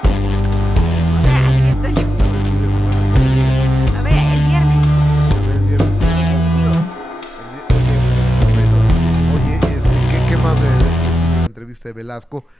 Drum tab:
CC |----------------|----------------|x---------------|
RD |x-x-x-x-x-x-x-x-|x-x-x-x-x-x-x-x-|--x-x-x-x-x-x-x-|
SD |--------o-------|--------o-------|--------o--o----|
BD |o--o-o---o---o--|oo----o--o------|o--o-o---o---o--|